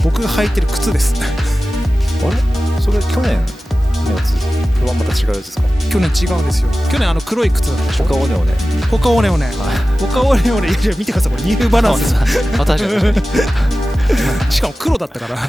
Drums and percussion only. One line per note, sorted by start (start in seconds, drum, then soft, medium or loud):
0.10 closed hi-hat soft
0.22 open hi-hat loud
0.22 shaker medium
0.34 closed hi-hat medium
0.34 shaker soft
0.45 kick loud
0.45 clap loud
0.45 closed hi-hat medium
0.45 shaker soft
0.57 closed hi-hat soft
0.68 open hi-hat medium
0.68 shaker medium
0.80 closed hi-hat medium
0.80 shaker soft
0.92 kick loud
0.92 closed hi-hat soft
0.92 shaker soft
1.03 clap soft
1.03 closed hi-hat soft
1.15 open hi-hat loud
1.15 shaker medium
1.27 closed hi-hat medium
1.27 shaker soft
1.38 kick loud
1.38 clap loud
1.38 closed hi-hat soft
1.38 shaker soft
1.50 closed hi-hat soft
1.61 open hi-hat loud
1.61 shaker medium
1.73 closed hi-hat soft
1.73 shaker soft
1.85 kick loud
1.85 closed hi-hat medium
1.85 shaker soft
1.96 closed hi-hat soft
2.08 open hi-hat loud
2.08 ride medium
2.08 shaker medium
2.20 closed hi-hat medium
2.20 shaker soft
2.31 kick loud
2.31 clap loud
2.31 closed hi-hat medium
2.31 shaker soft
2.43 closed hi-hat soft
2.54 open hi-hat medium
2.54 ride medium
2.54 shaker medium
2.66 closed hi-hat soft
2.66 shaker soft
2.78 kick loud
2.78 closed hi-hat medium
2.78 shaker soft
2.89 closed hi-hat soft
3.01 open hi-hat loud
3.01 ride medium
3.01 shaker medium
3.13 closed hi-hat medium
3.13 shaker soft
3.24 kick loud
3.24 clap loud
3.24 closed hi-hat medium
3.24 shaker soft
3.36 closed hi-hat soft
3.48 open hi-hat medium
3.48 ride medium
3.48 shaker medium
3.59 closed hi-hat soft
3.59 shaker soft
3.71 kick loud
3.71 closed hi-hat medium
3.71 shaker soft
3.82 closed hi-hat soft
3.94 open hi-hat loud
3.94 ride medium
3.94 shaker medium
4.06 closed hi-hat medium
4.06 shaker soft
4.17 kick loud
4.17 clap loud
4.17 closed hi-hat medium
4.17 shaker soft
4.29 closed hi-hat soft
4.41 open hi-hat medium
4.41 ride medium
4.41 shaker medium
4.52 closed hi-hat medium
4.52 shaker soft
4.64 kick loud
4.64 closed hi-hat medium
4.64 shaker soft
4.75 clap soft
4.75 closed hi-hat soft
4.87 open hi-hat loud
4.87 ride medium
4.87 shaker medium
4.99 closed hi-hat medium
4.99 shaker soft
5.10 kick loud
5.10 clap loud
5.10 closed hi-hat medium
5.10 shaker soft
5.22 closed hi-hat soft
5.34 open hi-hat medium
5.34 ride medium
5.34 shaker medium
5.45 closed hi-hat medium
5.45 shaker soft
5.57 kick loud
5.57 closed hi-hat medium
5.57 shaker soft
5.69 closed hi-hat soft
5.80 open hi-hat loud
5.80 ride medium
5.80 shaker medium
5.92 closed hi-hat medium
5.92 shaker soft
6.03 kick loud
6.03 clap loud
6.03 closed hi-hat medium
6.03 shaker soft
6.15 closed hi-hat soft
6.27 open hi-hat medium
6.27 ride medium
6.27 shaker medium
6.38 closed hi-hat medium
6.38 shaker soft
6.50 kick loud
6.50 closed hi-hat medium
6.50 shaker soft
6.61 closed hi-hat soft
6.73 open hi-hat loud
6.73 ride medium
6.73 shaker medium
6.85 closed hi-hat medium
6.85 shaker soft
6.96 kick loud
6.96 clap loud
6.96 closed hi-hat medium
6.96 shaker soft
7.08 closed hi-hat soft
7.20 open hi-hat medium
7.20 ride medium
7.20 shaker medium
7.31 closed hi-hat medium
7.31 shaker soft
7.43 kick loud
7.43 closed hi-hat medium
7.43 shaker soft
7.55 closed hi-hat soft
7.66 open hi-hat loud
7.66 ride medium
7.66 shaker medium
7.78 clap soft
7.78 closed hi-hat medium
7.78 shaker soft
7.89 kick loud
7.89 clap loud
7.89 closed hi-hat medium
7.89 shaker soft
8.01 closed hi-hat soft
8.13 open hi-hat medium
8.13 ride medium
8.13 shaker medium
8.24 closed hi-hat medium
8.24 shaker soft
8.36 kick loud
8.36 closed hi-hat medium
8.36 shaker soft
8.48 clap soft
8.48 closed hi-hat soft
8.59 open hi-hat loud
8.59 high tom medium
8.59 ride medium
8.59 shaker medium
8.71 closed hi-hat medium
8.71 high tom medium
8.71 shaker soft
8.82 kick loud
8.82 clap loud
8.82 closed hi-hat medium
8.82 mid tom medium
8.82 shaker soft
8.94 closed hi-hat soft
8.94 mid tom medium
9.06 open hi-hat medium
9.06 ride medium
9.06 shaker medium
9.17 closed hi-hat medium
9.17 mid tom medium
9.17 shaker soft
9.29 kick loud
9.29 closed hi-hat medium
9.29 crash loud
9.29 shaker soft
9.41 closed hi-hat soft
9.52 open hi-hat loud
9.52 ride medium
9.52 shaker medium
9.64 closed hi-hat medium
9.64 shaker soft
9.75 kick loud
9.75 clap loud
9.75 closed hi-hat medium
9.75 shaker soft
9.87 closed hi-hat soft
9.99 open hi-hat medium
9.99 ride medium
9.99 shaker medium
10.10 closed hi-hat medium
10.10 shaker soft
10.22 kick loud
10.22 closed hi-hat medium
10.22 shaker soft
10.34 closed hi-hat soft
10.45 open hi-hat loud
10.45 ride medium
10.45 shaker medium
10.57 closed hi-hat medium
10.57 shaker soft
10.68 kick loud
10.68 clap loud
10.68 closed hi-hat medium
10.68 shaker soft
10.80 closed hi-hat soft
10.92 open hi-hat medium
10.92 ride medium
10.92 shaker medium
11.03 closed hi-hat medium
11.03 shaker soft
11.15 kick loud
11.15 closed hi-hat medium
11.15 shaker soft
11.27 closed hi-hat soft
11.38 open hi-hat loud
11.38 ride medium
11.38 shaker medium
11.50 closed hi-hat medium
11.50 shaker soft
11.61 kick loud
11.61 clap loud
11.61 closed hi-hat medium
11.61 shaker soft
11.73 closed hi-hat soft
11.85 open hi-hat medium
11.85 ride medium
11.85 shaker medium
11.96 closed hi-hat medium
11.96 shaker soft
12.08 kick loud
12.08 closed hi-hat medium
12.08 shaker soft
12.20 clap soft
12.20 closed hi-hat soft
12.31 open hi-hat loud
12.31 ride medium
12.31 shaker medium
12.43 closed hi-hat medium
12.43 shaker soft
12.55 kick loud
12.55 clap loud
12.55 closed hi-hat medium
12.55 shaker soft
12.66 closed hi-hat soft
12.78 open hi-hat loud
12.78 ride medium
12.78 shaker medium
12.89 closed hi-hat medium
12.89 shaker soft
13.01 kick loud
13.01 closed hi-hat medium
13.01 shaker soft
13.13 closed hi-hat soft
13.24 open hi-hat loud
13.24 ride medium
13.24 shaker medium
13.36 closed hi-hat medium
13.36 shaker soft
13.48 kick loud
13.48 clap loud
13.48 closed hi-hat medium
13.48 shaker soft
13.59 closed hi-hat soft
13.71 open hi-hat loud
13.71 ride medium
13.71 shaker medium
13.82 closed hi-hat medium
13.82 shaker soft
13.94 kick loud
13.94 closed hi-hat medium
13.94 shaker soft
14.06 closed hi-hat soft
14.17 open hi-hat loud
14.17 ride medium
14.17 shaker medium
14.29 closed hi-hat medium
14.29 shaker soft
14.41 kick loud
14.41 clap loud
14.41 closed hi-hat medium
14.41 shaker soft
14.52 closed hi-hat soft
14.64 open hi-hat loud
14.64 ride medium
14.64 shaker medium
14.76 closed hi-hat medium
14.76 shaker soft
14.87 kick loud
14.87 closed hi-hat medium
14.87 shaker soft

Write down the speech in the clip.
僕が履いてる靴です。あれ？それ去年のやつ？はまた違うやつですか？去年違うんですよ。去年あの黒い靴だったでしょ？他をねをね。他をねをね。はい。他をねをね。いやいや見てください。これニューバランス。ですあ確かに。しかも黒だったから。